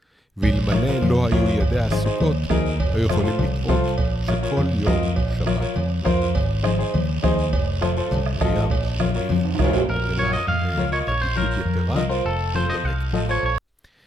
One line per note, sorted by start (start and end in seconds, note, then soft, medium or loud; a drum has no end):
0.42 0.90 A#1 medium
0.42 bombo low medium
0.42 cowbell medium
0.42 long guiro medium
0.72 0.79 F4 medium
0.72 0.79 A#4 medium
0.72 0.79 C#5 medium
0.72 bombo rim medium
0.72 high conga medium
0.72 short guiro medium
0.87 1.04 F4 medium
0.87 1.04 A#4 medium
0.87 1.04 C5 medium
0.87 short guiro medium
1.01 1.26 F2 medium
1.01 cowbell medium
1.01 high conga medium
1.01 low conga medium
1.01 long guiro medium
1.31 1.63 F2 medium
1.31 1.53 F4 medium
1.31 1.53 A#4 medium
1.31 1.53 C#5 loud
1.31 bombo low medium
1.31 bombo rim medium
1.31 high conga medium
1.31 low timbale medium
1.31 short guiro medium
1.46 short guiro medium
1.60 2.09 G#1 medium
1.60 bombo low medium
1.60 cowbell medium
1.60 long guiro medium
1.91 1.96 D#4 medium
1.91 1.96 G#4 medium
1.91 1.97 C5 medium
1.91 bombo rim medium
1.91 high conga medium
1.91 short guiro medium
2.05 2.21 D#4 medium
2.05 2.21 G#4 medium
2.05 2.21 C5 medium
2.05 short guiro medium
2.20 2.44 D#2 medium
2.20 cowbell medium
2.20 high conga medium
2.20 low conga medium
2.20 long guiro medium
2.50 2.81 D#2 medium
2.50 2.71 D#4 medium
2.50 2.71 G#4 medium
2.50 2.71 A#4 medium
2.50 bombo low medium
2.50 bombo rim medium
2.50 high conga medium
2.50 low timbale medium
2.50 short guiro medium
2.66 short guiro medium
2.80 3.27 F1 medium
2.80 bombo low medium
2.80 cowbell loud
2.80 long guiro medium
3.09 3.15 F4 medium
3.09 3.15 A4 medium
3.09 3.15 C5 medium
3.09 bombo rim loud
3.09 high conga medium
3.09 short guiro medium
3.23 3.39 F4 medium
3.23 3.40 A4 medium
3.23 3.40 C5 medium
3.23 short guiro medium
3.39 3.63 C2 medium
3.39 cowbell medium
3.39 high conga medium
3.39 low conga medium
3.39 long guiro medium
3.68 3.98 C2 medium
3.68 3.89 F4 medium
3.68 3.89 A4 medium
3.68 3.90 C5 medium
3.68 bombo low medium
3.68 bombo rim medium
3.68 high conga medium
3.68 short guiro medium
3.84 short guiro medium
3.98 4.46 A#1 medium
3.98 bombo low medium
3.98 cowbell medium
3.98 long guiro medium
4.28 4.33 F4 medium
4.28 4.33 A#4 medium
4.28 4.33 C#5 medium
4.28 bombo rim loud
4.28 high conga medium
4.28 short guiro medium
4.43 4.58 F4 medium
4.43 4.58 A#4 medium
4.43 4.58 C#5 medium
4.43 short guiro medium
4.57 4.81 F2 medium
4.57 cowbell medium
4.57 low conga medium
4.57 long guiro medium
4.86 5.18 F2 medium
4.86 5.07 F4 medium
4.86 5.07 A#4 medium
4.86 5.08 D#5 medium
4.86 bombo low medium
4.86 bombo rim medium
4.86 high conga medium
4.86 low timbale medium
4.86 short guiro medium
5.03 short guiro medium
5.16 5.64 A#1 medium
5.16 bombo low medium
5.16 cowbell medium
5.16 long guiro medium
5.46 5.51 F4 medium
5.46 5.51 A#4 medium
5.46 5.51 C#5 medium
5.46 bombo rim medium
5.46 high conga medium
5.46 short guiro medium
5.60 5.76 F4 medium
5.60 5.76 A#4 medium
5.60 5.76 C#5 medium
5.60 short guiro medium
5.76 5.99 F2 medium
5.76 cowbell medium
5.76 low conga medium
5.76 long guiro medium
6.04 6.37 F2 medium
6.04 6.25 F4 medium
6.04 6.26 A#4 medium
6.04 6.26 C5 loud
6.04 bombo low medium
6.04 bombo rim medium
6.04 high conga medium
6.04 short guiro medium
6.22 short guiro medium
6.35 6.82 G#1 medium
6.35 bombo low medium
6.35 cowbell loud
6.35 long guiro medium
6.63 6.69 D#4 medium
6.63 6.69 G#4 medium
6.63 6.69 C5 medium
6.63 bombo rim medium
6.63 high conga medium
6.63 short guiro medium
6.78 6.94 D#4 medium
6.78 6.94 G#4 medium
6.78 6.94 C5 medium
6.78 short guiro medium
6.94 7.17 D#2 medium
6.94 cowbell medium
6.94 high conga medium
6.94 low conga medium
6.94 long guiro medium
7.23 7.54 D#2 medium
7.23 7.43 D#4 medium
7.23 7.44 G#4 medium
7.23 7.44 C5 medium
7.23 bombo low medium
7.23 bombo rim medium
7.23 high conga medium
7.23 low timbale medium
7.23 short guiro medium
7.38 short guiro medium
7.53 8.00 F1 medium
7.53 bombo low medium
7.53 cowbell loud
7.53 long guiro medium
7.81 7.87 F4 medium
7.81 7.87 A4 medium
7.81 7.87 C5 medium
7.81 bombo rim medium
7.81 high conga medium
7.81 short guiro medium
7.97 8.13 F4 medium
7.97 8.13 A4 medium
7.97 8.13 C5 medium
7.97 short guiro medium
8.11 8.35 C2 medium
8.11 cowbell medium
8.11 low conga medium
8.11 long guiro medium
8.26 bombo rim medium
8.41 8.70 A1 medium
8.41 8.62 F4 medium
8.41 8.62 A4 medium
8.41 8.62 D#5 loud
8.41 bombo low medium
8.41 bombo rim medium
8.41 high conga medium
8.41 low timbale medium
8.41 short guiro medium
8.56 short guiro medium
8.70 9.18 A#1 medium
8.70 bombo low medium
8.70 cowbell loud
8.70 long guiro medium
8.99 9.05 F4 medium
8.99 9.05 A#4 medium
8.99 9.06 C#5 medium
8.99 bombo rim medium
8.99 high conga medium
8.99 short guiro medium
9.14 9.30 F4 medium
9.14 9.31 A#4 medium
9.14 9.31 C#5 medium
9.14 short guiro medium
9.29 9.53 F2 medium
9.29 cowbell medium
9.29 high conga medium
9.29 low conga medium
9.29 long guiro medium
9.45 high timbale medium
9.55 high timbale medium
9.55 short guiro medium
9.59 9.73 C2 medium
9.59 9.80 F4 medium
9.59 9.80 A#4 medium
9.59 9.81 C#5 loud
9.59 bombo low medium
9.59 bombo rim medium
9.59 high conga medium
9.59 low conga medium
9.64 low timbale loud
9.73 9.87 A#1 medium
9.73 low timbale loud
9.73 short guiro medium
9.88 10.36 A#1 medium
9.88 10.17 A#4 medium
9.88 long guiro medium
10.17 10.39 F4 medium
10.17 10.39 A#4 medium
10.17 10.39 C#5 medium
10.17 10.32 C#5 loud
10.17 high conga medium
10.17 short guiro medium
10.33 10.48 D#5 medium
10.33 short guiro medium
10.47 10.77 F2 medium
10.47 10.89 F5 medium
10.47 high conga medium
10.47 long guiro medium
10.77 11.01 C#2 medium
10.77 10.83 F4 medium
10.77 10.83 A#4 medium
10.77 10.83 C#5 medium
10.77 high conga medium
10.77 short guiro medium
10.92 11.08 F4 medium
10.92 11.08 A#4 medium
10.92 10.98 C#5 medium
10.92 11.08 D#5 medium
10.92 short guiro medium
11.07 11.54 A#1 medium
11.07 11.21 C#5 medium
11.07 long guiro medium
11.21 11.35 C5 medium
11.36 11.57 F4 medium
11.36 11.57 A#4 medium
11.36 12.07 A#4 medium
11.36 11.58 C#5 medium
11.36 high conga medium
11.36 short guiro medium
11.51 short guiro medium
11.65 11.96 F2 medium
11.65 high conga medium
11.65 long guiro medium
11.95 12.20 C2 medium
11.95 12.01 F4 medium
11.95 12.01 A#4 medium
11.95 12.01 D#5 medium
11.95 high conga medium
11.95 short guiro medium
12.09 12.25 F4 medium
12.09 12.25 A#4 medium
12.09 12.25 C5 medium
12.09 short guiro medium
12.25 12.72 F1 medium
12.25 12.53 A4 medium
12.25 long guiro medium
12.55 12.75 F4 medium
12.55 12.76 A4 medium
12.55 12.76 C5 medium
12.55 12.71 C5 medium
12.55 high conga medium
12.55 short guiro medium
12.70 12.75 D#5 medium
12.70 short guiro medium
12.84 13.13 C2 loud
12.84 13.30 F5 medium
12.84 long guiro medium
13.13 13.37 A1 medium
13.13 13.19 F4 medium
13.13 13.19 A4 medium
13.13 13.19 D#5 medium
13.13 high conga medium
13.13 short guiro medium
13.29 13.44 F4 medium
13.29 13.44 A4 medium
13.29 13.44 C5 medium
13.29 13.45 C#5 medium
13.29 short guiro medium
13.43 13.58 A#1 medium
13.43 13.58 C#5 medium
13.43 long guiro medium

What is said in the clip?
ואלמלא לא היו ידיה עסוקות, היו יכולים לטעות שכל יום שבת לאדוני. זאת מרים, שגם היא אה, מגלה אה, אדיקות יתרה, ונדלג טיפה.